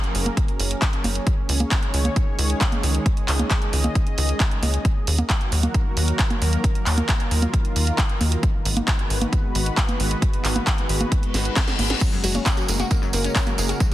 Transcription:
Already playing: F#3 A#3 C#4 G#4 A#4
0.04 closed hi-hat
0.15 F#1, open hi-hat
0.26 closed hi-hat, high conga
0.37 kick, closed hi-hat
0.48 closed hi-hat
0.59 F#1, open hi-hat
0.71 closed hi-hat
0.82 kick, clap, closed hi-hat
0.93 closed hi-hat
1.04 F#1, open hi-hat, high conga
1.15 closed hi-hat
1.27 D#3 G#3 G#4 C#5, kick, closed hi-hat
1.49 C#2, open hi-hat
1.60 closed hi-hat, high conga
1.71 kick, clap, closed hi-hat
1.83 closed hi-hat
1.94 C#2, open hi-hat
2.05 closed hi-hat, high conga
2.16 kick, closed hi-hat
2.39 C#2, open hi-hat
2.50 closed hi-hat
2.61 kick, clap, closed hi-hat
2.72 closed hi-hat, high conga
2.83 C#2, open hi-hat
2.95 closed hi-hat
3.06 D#5, kick, closed hi-hat
3.17 closed hi-hat
3.28 C#2, clap, open hi-hat
3.39 closed hi-hat, high conga
3.51 kick, clap, closed hi-hat
3.62 closed hi-hat
3.73 C#2, open hi-hat
3.84 closed hi-hat, high conga
3.95 kick, closed hi-hat
4.07 closed hi-hat
4.18 C#2, open hi-hat
4.29 closed hi-hat
4.40 kick, clap, closed hi-hat
4.51 closed hi-hat
4.63 C#2, open hi-hat, high conga
4.74 closed hi-hat
4.85 D#3 F#3 A#3 F#4 A#4, kick, closed hi-hat
5.07 D#2, open hi-hat
5.18 closed hi-hat, high conga
5.30 kick, clap, closed hi-hat
5.41 closed hi-hat
5.52 D#2, open hi-hat
5.63 closed hi-hat, high conga
5.74 kick, closed hi-hat
5.97 D#2, open hi-hat
6.08 closed hi-hat
6.19 kick, clap, closed hi-hat
6.30 closed hi-hat, high conga
6.42 D#2, open hi-hat
6.53 closed hi-hat
6.64 F4, kick, closed hi-hat
6.75 closed hi-hat
6.86 D#2, clap, open hi-hat
6.98 closed hi-hat, high conga
7.09 kick, clap, closed hi-hat
7.20 closed hi-hat
7.31 D#2, open hi-hat
7.42 closed hi-hat, high conga
7.54 kick, closed hi-hat
7.65 closed hi-hat
7.76 D#2, open hi-hat
7.87 closed hi-hat
7.98 kick, clap, closed hi-hat
8.10 closed hi-hat
8.21 D#2, open hi-hat, high conga
8.32 closed hi-hat
8.43 G#3 B3 F#4 B4, kick, closed hi-hat
8.65 G#1, open hi-hat
8.77 closed hi-hat, high conga
8.88 kick, clap, closed hi-hat
8.99 closed hi-hat
9.10 G#1, open hi-hat
9.21 closed hi-hat, high conga
9.33 kick, closed hi-hat
9.55 G#1, open hi-hat
9.66 closed hi-hat
9.77 kick, clap, closed hi-hat
9.89 closed hi-hat, high conga
10.00 G#1, open hi-hat
10.11 closed hi-hat
10.22 kick, closed hi-hat
10.33 closed hi-hat
10.45 G#1, clap, open hi-hat
10.56 closed hi-hat, high conga
10.67 kick, clap, closed hi-hat
10.78 closed hi-hat
10.89 G#1, open hi-hat
11.01 closed hi-hat, high conga
11.12 kick, closed hi-hat, reverse cymbal
11.23 closed hi-hat
11.34 G#1, snare, open hi-hat
11.45 closed hi-hat
11.56 kick, snare, clap, closed hi-hat
11.68 snare, closed hi-hat
11.79 G#1, open hi-hat, high conga
11.90 snare, closed hi-hat
12.01 C#3 F#3 A#3 A#4, kick, closed hi-hat, crash, tambourine
12.12 F#2, tambourine
12.24 F#1 F#3, open hi-hat, tambourine
12.35 C#4, closed hi-hat, tambourine, high conga
12.46 kick, clap, closed hi-hat, tambourine
12.57 F#3, closed hi-hat, tambourine
12.68 F#1 G#3, open hi-hat, tambourine
12.80 F#4, closed hi-hat, tambourine, high conga
12.91 A#3, kick, closed hi-hat, tambourine
13.02 F#2, tambourine
13.13 F#1 A#3, open hi-hat, tambourine
13.24 C#4, closed hi-hat, tambourine
13.36 C#4, kick, clap, closed hi-hat, tambourine
13.46 F#3, closed hi-hat, tambourine, high conga
13.58 F#1 G#3, open hi-hat, tambourine
13.68 F#4, closed hi-hat, tambourine
13.80 F#3 F4, kick, closed hi-hat, tambourine

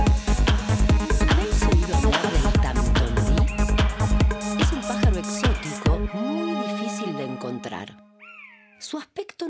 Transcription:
Already playing: G#3 C#4
0.07 G#3, kick, closed hi-hat, ride
0.17 closed hi-hat
0.27 G#1 G#3 B3, open hi-hat
0.38 G#1, closed hi-hat
0.48 G#3, kick, cross-stick, clap, closed hi-hat, ride
0.58 B3, closed hi-hat
0.69 G#2 A3, open hi-hat
0.79 G#1, closed hi-hat
0.89 G#3 D#4, kick, closed hi-hat, ride
1.00 G#3, closed hi-hat
1.10 G#1, cross-stick, open hi-hat
1.20 G#1 G#3 D#4, closed hi-hat
1.31 kick, clap, closed hi-hat, ride
1.41 G#3, closed hi-hat
1.51 G#1, open hi-hat
1.62 G#1 G#3 D#4, cross-stick, closed hi-hat
1.72 kick, closed hi-hat, ride
1.82 G#3, closed hi-hat
1.93 D#2 C#4, open hi-hat
2.03 B1 A3, closed hi-hat
2.13 clap, closed hi-hat, ride
2.24 G#3 B3, cross-stick, closed hi-hat
2.34 F#1, open hi-hat
2.45 F#1 G#3, closed hi-hat
2.55 G#3, kick, cross-stick, closed hi-hat, impact
2.65 closed hi-hat
2.76 G#1 G#3 G#4, open hi-hat
2.86 G#1, closed hi-hat
2.96 A3, kick, clap, closed hi-hat
3.07 closed hi-hat
3.17 G#2 G#3, cross-stick, open hi-hat
3.24 G#1 D#5, closed hi-hat
3.38 G#3, kick, closed hi-hat
3.48 closed hi-hat
3.58 G#1 G#3, open hi-hat
3.69 G#1, cross-stick, closed hi-hat
3.79 G#3 D#6, kick, clap, closed hi-hat
3.89 closed hi-hat
4.00 G#2 A3, open hi-hat
4.10 G#1, closed hi-hat
4.20 kick, closed hi-hat
4.31 cross-stick, closed hi-hat
4.41 open hi-hat
4.51 closed hi-hat
4.62 kick, clap, closed hi-hat
4.72 closed hi-hat
4.82 open hi-hat
4.93 closed hi-hat
5.03 kick, closed hi-hat
5.13 closed hi-hat
5.24 open hi-hat
5.34 closed hi-hat
5.45 kick, cross-stick, clap, closed hi-hat
5.55 closed hi-hat
5.65 open hi-hat
5.76 closed hi-hat
5.86 G#1 G#3, kick
5.92 G#4
5.98 D#5
6.05 D#6

